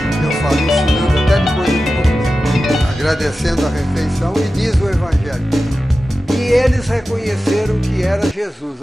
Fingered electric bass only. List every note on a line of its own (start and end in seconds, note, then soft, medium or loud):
0.03 0.20 A1 medium
0.21 0.30 D3 medium
0.40 0.67 D2 medium
0.71 0.88 D2 medium
0.89 0.98 D2 loud
0.99 1.07 D2 loud
1.08 1.26 D2 loud
1.29 1.37 C2 medium
1.38 1.47 F#2 loud
1.48 1.56 D2 medium
1.67 1.84 D2 loud
1.86 1.95 D2 medium
1.96 2.04 A1 loud
2.04 2.13 A1 loud
2.24 2.42 C2 medium
2.43 2.61 B1 medium
2.62 2.80 A1 medium
2.82 2.91 G1 loud
3.02 3.10 G1 medium
3.20 3.29 G2 medium
3.40 3.75 D2 medium
3.78 4.13 F#1 medium
4.17 4.26 B1 medium
4.36 4.54 G2 medium
4.55 4.64 B1 medium
4.74 4.83 G1 loud
4.94 5.03 G1 medium
5.12 5.22 G2 medium
5.32 5.67 A1 medium
5.70 6.06 C2 medium
6.09 6.18 F#1 medium
6.28 6.46 G2 medium
6.48 6.57 F#1 medium
6.68 6.77 G1 medium
6.87 6.96 G1 medium
7.07 7.16 G2 medium
7.26 7.60 G2 medium
7.65 8.00 B1 medium
8.03 8.12 E2 medium
8.23 8.31 G2 medium